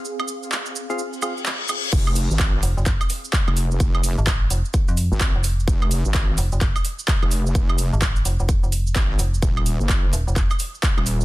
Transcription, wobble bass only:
X:1
M:4/4
L:1/16
Q:"Swing 16ths" 1/4=128
K:Fphr
V:1 name="Wobble bass" clef=bass
z16 | F,,,3 A,,,3 z6 z F,,,3 | F,,,3 z8 A,,,2 z3 | F,,,3 A,,,3 z6 z F,,,3 |
F,,,3 z8 z A,,,2 z2 | E,,,3 G,,,3 z6 z E,,,3 |]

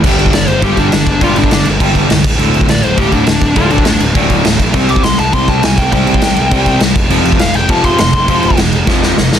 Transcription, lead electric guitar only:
X:1
M:4/4
L:1/8
Q:1/4=204
K:Gdor
V:1 name="Lead electric guitar"
z2 d c G D3 | F D D z4 z | z2 d c G D3 | F D D z4 z |
z d' c' a c' a ^g =g | g6 z2 | z2 f g a c' c'2- | c'2 z6 |]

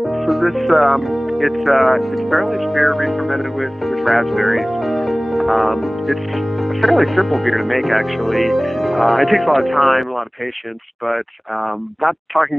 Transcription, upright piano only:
X:1
M:4/4
L:1/8
Q:"Swing 16ths" 1/4=120
K:Eb
V:1 name="Upright piano"
[B,EGB] [B,EGB]3 [B,EGB]3 [CEAB]- | [CEAB] [CEAB]3 [CEAB]3 [B,EGB] | [B,EGB] [B,EGc] [B,EGB] [B,EGB] [B,EGB] [B,EGB] [B,EGB] [CEAB]- | [CEAB] [CEAB] [CEAB] [CEAB] [CEAB] [CEAB] [CEAB] [FGAc]- |
[FGAc] [FGAc] [FGAe] [FGAc] [FGAB] [FGAc] [FGAc] [FGAc] |]
V:2 name="Upright piano" clef=bass
[E,,B,,]6- [E,,B,,] [A,,E,]- | [A,,E,]6- [A,,E,] z | [E,,B,,]6- [E,,B,,] [A,,E,]- | [A,,E,]6- [A,,E,] [F,,C,]- |
[F,,C,]6- [F,,C,] z |]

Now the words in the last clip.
So this um, it's uh, it's barrel aged beer re-fermented with with raspberries. Um, it's a fairly simple beer to make, actually. Uh, it takes a lot of time, a lot of patience, but um, not talking